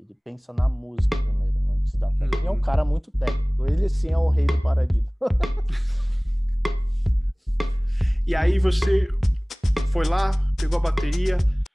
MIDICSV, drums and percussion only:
0, 0, Header, 1, 2, 480
1, 0, Start_track
1, 0, Tempo, 540541
1, 513, Time_signature, 4, 2, 24, 8
1, 10359, End_track
2, 0, Start_track
2, 0, Title_t, "Drums"
2, 515, Note_on_c, 9, 36, 108
2, 603, Note_off_c, 9, 36, 0
2, 875, Note_on_c, 9, 36, 88
2, 963, Note_off_c, 9, 36, 0
2, 993, Note_on_c, 9, 37, 65
2, 1081, Note_off_c, 9, 37, 0
2, 2066, Note_on_c, 9, 37, 70
2, 2155, Note_off_c, 9, 37, 0
2, 2432, Note_on_c, 9, 36, 110
2, 2521, Note_off_c, 9, 36, 0
2, 2908, Note_on_c, 9, 37, 70
2, 2996, Note_off_c, 9, 37, 0
2, 3271, Note_on_c, 9, 36, 96
2, 3359, Note_off_c, 9, 36, 0
2, 3630, Note_on_c, 9, 36, 53
2, 3719, Note_off_c, 9, 36, 0
2, 3985, Note_on_c, 9, 37, 70
2, 4074, Note_off_c, 9, 37, 0
2, 4351, Note_on_c, 9, 36, 111
2, 4440, Note_off_c, 9, 36, 0
2, 4710, Note_on_c, 9, 36, 99
2, 4799, Note_off_c, 9, 36, 0
2, 4826, Note_on_c, 9, 37, 64
2, 4915, Note_off_c, 9, 37, 0
2, 5907, Note_on_c, 9, 37, 68
2, 5996, Note_off_c, 9, 37, 0
2, 6271, Note_on_c, 9, 36, 112
2, 6359, Note_off_c, 9, 36, 0
2, 6751, Note_on_c, 9, 37, 60
2, 6839, Note_off_c, 9, 37, 0
2, 7113, Note_on_c, 9, 36, 92
2, 7202, Note_off_c, 9, 36, 0
2, 7474, Note_on_c, 9, 36, 51
2, 7563, Note_off_c, 9, 36, 0
2, 7834, Note_on_c, 9, 37, 61
2, 7923, Note_off_c, 9, 37, 0
2, 8196, Note_on_c, 9, 36, 106
2, 8200, Note_on_c, 9, 69, 30
2, 8285, Note_off_c, 9, 36, 0
2, 8289, Note_off_c, 9, 69, 0
2, 8441, Note_on_c, 9, 69, 66
2, 8530, Note_off_c, 9, 69, 0
2, 8557, Note_on_c, 9, 36, 97
2, 8565, Note_on_c, 9, 69, 41
2, 8645, Note_off_c, 9, 36, 0
2, 8654, Note_off_c, 9, 69, 0
2, 8672, Note_on_c, 9, 37, 60
2, 8681, Note_on_c, 9, 69, 28
2, 8761, Note_off_c, 9, 37, 0
2, 8770, Note_off_c, 9, 69, 0
2, 8918, Note_on_c, 9, 69, 64
2, 9007, Note_off_c, 9, 69, 0
2, 9042, Note_on_c, 9, 69, 36
2, 9131, Note_off_c, 9, 69, 0
2, 9164, Note_on_c, 9, 69, 29
2, 9253, Note_off_c, 9, 69, 0
2, 9401, Note_on_c, 9, 69, 60
2, 9490, Note_off_c, 9, 69, 0
2, 9517, Note_on_c, 9, 69, 39
2, 9606, Note_off_c, 9, 69, 0
2, 9639, Note_on_c, 9, 69, 28
2, 9728, Note_off_c, 9, 69, 0
2, 9746, Note_on_c, 9, 37, 65
2, 9835, Note_off_c, 9, 37, 0
2, 9880, Note_on_c, 9, 69, 70
2, 9968, Note_off_c, 9, 69, 0
2, 9995, Note_on_c, 9, 69, 42
2, 10084, Note_off_c, 9, 69, 0
2, 10116, Note_on_c, 9, 36, 100
2, 10116, Note_on_c, 9, 69, 29
2, 10204, Note_off_c, 9, 69, 0
2, 10205, Note_off_c, 9, 36, 0
2, 10359, End_track
0, 0, End_of_file